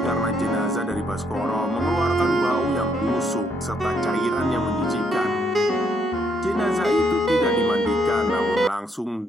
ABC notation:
X:1
M:4/4
L:1/8
Q:"Swing" 1/4=138
K:Bbm
V:1 name="Tenor saxophone"
D D3 z2 D2 | F3 D2 D3 | z G F2 E2 F G- | G A G2 F2 G A- |
A _c B2 A2 B c |]
V:2 name="Grand piano"
[F,,,F,,]2 [A,B,CDE] z F,,,2 [A,B,CDE] z | [F,,,F,,]2 [A,B,CDE] z F,,,2 [A,B,CDE] z | F,,,2 [A,B,CDE] z [F,,,F,,]2 [A,B,CDE] z | A,,2 [G,A,B,_CD] z E,,2 [G,A,B,CD] z |
E,,2 [G,A,B,_CD] z E,,2 [G,A,B,CD] z |]